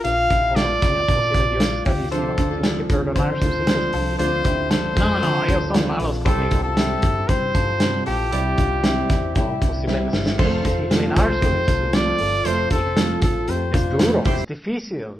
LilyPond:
<<
  \new Staff \with { instrumentName = "Trumpet" } { \time 4/4 \key f \major \tempo 4 = 116 f''4 d''2~ d''8 g'8 | a'4. r8 c''2 | c''4 c''2~ c''8 r8 | a'8. a'4~ a'16 c''4. g'8~ |
g'2. r4 | r4. c''4. d''4 | c''8 a'4 a'8 c''4. r8 | }
  \new Staff \with { instrumentName = "Synth keys" } { \time 4/4 \key f \major r1 | <d' f' c''>1 | <d' f' c''>1 | <e' g' c''>1 |
<e' g' d''>1 | <f' a' c''>1 | <f' a' c''>2.~ <f' a' c''>8 <e' g' c''>8 | }
  \new Staff \with { instrumentName = "Clean electric guitar" } { \time 4/4 \key f \major <d' f'>8 <e' g'>8 <f' a'>4 <f' a'>4 <d' f'>4 | <a' c''>8. <f' a'>16 <f' a'>4 <a' c''>8 <f' a'>4 <f' a'>8 | <d' f'>8 <e' g'>8 <f' a'>4 <f' a'>4 <d' f'>4 | <g' c''>8. <f' a'>16 <e' g'>4 <g' c''>8 <f' a'>4 <f' a'>8 |
<e' g'>8 <d' f'>8 <c' e'>4 <e' g'>4 <c' e'>4 | <a' c''>8 <a' c''>8 <f' a'>8 <f' a'>8 <c' g'>8 <f' a'>8 <c' f'>8 <f' a'>8 | <a' c''>8 <a' c''>8 <f' a'>8 <f' a'>8 <c' g'>8 <d' f'>4 <e' g'>8 | }
  \new Staff \with { instrumentName = "Steel-string acoustic guitar" } { \time 4/4 \key f \major r1 | <d f c' d' a'>8 <c' d' a'>8 <d f c' d' a'>8 <c' d' a'>8 <f c' d' a'>8 <c' d' a'>8 <d f c' d' a'>8 <c' d' a'>8 | <d f c' d' a'>8 <c' d' a'>8 <d f c' d' a'>8 <c' d' a'>8 <f c' d' a'>8 <c' d' a'>8 <d f c' d' a'>8 <c' d' a'>8 | <c g c' e' g'>8 <c' e' g'>8 <c g c' e' g'>8 <e' g'>8 <g c' e' g'>8 <c' g'>8 <c g c' e' g'>8 c'8 |
<c g c' e' g'>8 <c' e' g'>8 <c g c' e' g'>8 <c' e' g'>8 <g c' e' g'>8 <c' e' g'>8 <c g c' e' g'>8 g'8 | <f a c' f' a'>8 <c' f' a'>8 <f a c' f' a'>8 <c' f' a'>8 <a c' f' a'>8 <c' f' a'>8 <f a c' f' a'>8 <c' f' a'>8 | <f a c' f' a'>8 <c' f' a'>8 <f a c' f' a'>8 <c' f' a'>8 <a c' f' a'>8 <c' f' a'>8 <f a c' f' a'>8 <g c' g'>8 | }
  \new Staff \with { instrumentName = "Fingered electric bass" } { \clef bass \time 4/4 \key f \major bes,,8 bes,,4 d,8 bes,8 bes,,4 d,8~ | d,8 d,4 d,8 d8 d,4 c,8 | d,8 d,4 f,8 d8 d,4 bes,,8 | c,8 c,4 g,8 c8 g,4 bes,,8 |
c,8 c,4 e,8 c8 c,4 g,,8 | f,,8 f,,4 c,8 f,8 c,4 g,,8 | f,,8 f,,4 a,,8 f,8 f,,4 e,,8 | }
  \new DrumStaff \with { instrumentName = "Drums" } \drummode { \time 4/4 hh8 <hh bd>8 <hh sn>8 <hh bd sn>8 <hh bd>8 <hh bd>8 <hh sn>8 <hho bd>8 | hh8 <hh bd>8 <hh sn>8 <hh bd>8 <hh bd>8 <hh bd>8 <hh sn>8 hho8 | hh8 <hh bd>8 <hh sn>8 <hh bd>8 hh8 <hh bd>8 <hh sn>8 hho8 | <hh bd>8 <hh bd>8 <hh sn>8 <hh bd>8 <hh bd>8 <hh bd>8 <hh sn>8 hho8 |
hh8 <hh bd>8 <hh sn>8 <hh bd sn>8 <hh bd>8 <hh bd>8 sn8 sn16 sn16 | <cymc bd>8 <hh bd>8 <hh sn>8 <hh bd sn>8 <hh bd>8 <hh bd>8 <hh sn>8 hho8 | hh8 <hh bd>8 <hh sn>8 <hh bd>8 hh8 <hh bd>8 <hh sn>8 <hho bd>8 | }
>>